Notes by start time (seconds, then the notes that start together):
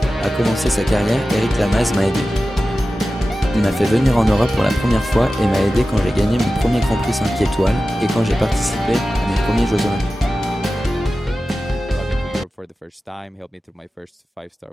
Already playing: C5 D#5 G5 D#6
0.02 C2 C3 D#3 G3 C4 D#4 G4 A#4 D#5, kick, ride, tambourine
0.23 A#4 D#5, ride, tambourine
0.44 C3 D#3 G3 C4 D#4 G4 A#4 D#5, snare, ride, tambourine
0.66 G3 D#4 G4 C5, kick, ride, tambourine
0.87 A#1 A#2 D3 G3 A#3 D4 G4 A#4 C5 D5 D6, kick, ride, tambourine
1.09 A#1 G4 C5, ride, tambourine
1.20 tambourine
1.29 D3 G3 A#3 D4 F4 G4 A#4, snare, ride, tambourine
1.50 G3 A#3 D4 F4 G4 A#4, kick, ride, tambourine
1.61 tambourine
1.72 A#1 A#2 D3 G3 A#3 D4 F4 G4 A#4, kick, ride, tambourine
1.93 G4, ride, tambourine
2.14 A#2 D3 G3 A#3 D4 G4, snare, ride, tambourine
2.27 snare
2.35 G3 D4 G4, kick, ride, tambourine
2.57 A#1 A#2 D3 G3 A#3 D4 G4, kick, ride, tambourine
2.68 tambourine
2.78 A#1, kick, ride, tambourine
2.89 tambourine
2.99 D3 G3 A#3 D4 G4, snare, ride, tambourine
3.21 G3 A#3 D4 G4, kick, ride, tambourine
3.30 G5, tambourine
3.42 A#1 A#2 D3 G3 A#3 D4 G4 C5, kick, ride
3.53 tambourine
3.58 A#4
3.63 F2, ride, tambourine
3.73 G5, tambourine
3.84 D2 A#2 D3 G3 A#3 D4 G4 C5, snare, ride, tambourine
3.96 snare
4.00 A#4
4.06 C2 G3 D4 G4, kick, ride, tambourine
4.15 G5
4.26 C2 C3 D#3 G3 C4 D#4 G4 C5 D#5 D#6, kick, crash, tambourine
4.43 A#4
4.48 C2, ride, tambourine
4.57 C5, tambourine
4.69 D#3 G3 C4 D#4 G4, snare, ride, tambourine
4.91 G3 C4 D#4 G4, kick, ride, tambourine
5.01 tambourine
5.10 C2 C3 D#3 G3 C4 D#4 G4, kick, ride, tambourine
5.33 G4, ride, tambourine
5.54 C3 D#3 G3 C4 D#4 G4, snare, ride, tambourine
5.66 snare
5.76 G3 C4 D#4 G4 A#4, kick, ride, tambourine
5.97 C2 C3 D#3 G3 C4 D#4 G4 C5, kick, ride, tambourine
6.18 C2, kick, ride, tambourine
6.30 tambourine
6.39 D#3 G3 C4 D#4 G4 G5, snare, ride, tambourine
6.61 G3 C4 D#4 G4 F5, kick, ride, tambourine
6.73 tambourine
6.82 C2 C3 D#3 G3 C4 D#4 G4 A#5, kick, ride, tambourine
7.03 G5, ride, tambourine
7.24 C3 D#3 G3 C4 D#4 G4 F5, snare, ride, tambourine
7.36 snare
7.45 G3 C4 G4 A#5, kick, ride, tambourine
7.66 A#1 A#2 D3 G3 A#3 D4 G4 A#4 D5 G5 D6, kick, ride, tambourine
7.88 A#1, ride, tambourine
8.00 tambourine
8.09 D3 G3 A#3 D4 G4, snare, ride, tambourine
8.30 A#3 D4 G4 D5 G5, kick, ride, tambourine
8.34 G3
8.42 tambourine
8.52 A#1 A#2 D3 G3 A#3 D4 G4 D5 G5, kick, ride, tambourine
8.73 D5 G5, ride, tambourine
8.94 A#2 D3 G3 A#3 D4 G4 F5 A#5, snare, ride, tambourine
9.15 G3 D4 G4 F5 A#5, kick, ride, tambourine
9.36 A#1 A#2 D3 G3 A#3 D4 G4 F5 A#5, kick, ride, tambourine
9.48 tambourine
9.57 A#1 G5, kick, ride, tambourine
9.78 D3 G3 A#3 D4 G4, snare, ride, tambourine
9.89 tambourine
10.00 G3 A#3 D4 G4, kick, ride, tambourine
10.10 tambourine
10.21 A#1 A#2 D3 G3 A#3 D4 G4 G5, kick, ride
10.41 A#1, ride, tambourine
10.54 tambourine
10.63 G1 A#2 D3 G3 A#3 D4 G4 C5, snare, ride, tambourine
10.75 snare
10.84 F1 G3 D4 F4 G4, kick, ride, tambourine
11.05 F1 F2 F3 C4 F4 G#4, kick, open hi-hat
11.27 C4 F4 G#4 C5, kick
11.49 F3 C4 F4 G#4, snare, open hi-hat
11.70 C4 F4 G#4, kick
11.90 F1 F3 G#3 C4 F4 G#4 C5, kick, open hi-hat
12.11 C4 C5, kick
12.33 F1 F3 G#3 C4 F4 G#4, snare, open hi-hat